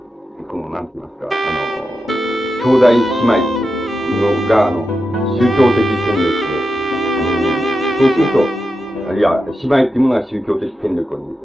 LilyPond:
<<
  \new Staff \with { instrumentName = "Alto saxophone" } { \time 4/4 \key a \dorian \tempo 4 = 118 r2 r8 g'4 r8 | a'4 b'4 c''8.~ c''32 b'32 a'8 g'8~ | g'4. r4 g'4. | a'8 g'2.~ g'8~ |
g'2. r4 | }
  \new Staff \with { instrumentName = "Tine electric piano" } { \time 4/4 \key a \dorian r1 | <a c' e' g' b'>4 r8 <a c' e' g' c''>8 <a c' e' g' c''>8 <a c' e' g' b'>4 r8 | <g, a d' e' a' b' fis''>4 r8 <g, a d' e' fis' b'>8 <g, a d' e' fis' b'>8 <g, a d' e' b' fis''>4 r8 | <c' d' e' g' b'>4 r8 <c' d' e' g' b'>8 <c' d' e' g' c''>8 <c' d' e' g' b'>4 r8 |
<fis g d' e' b' fis''>4 r8 <g d' e' fis' b'>8 <g d' e' fis' b'>8 <g d' e' fis' b'>8 <d a c' e' f' fis' b'>4 | }
>>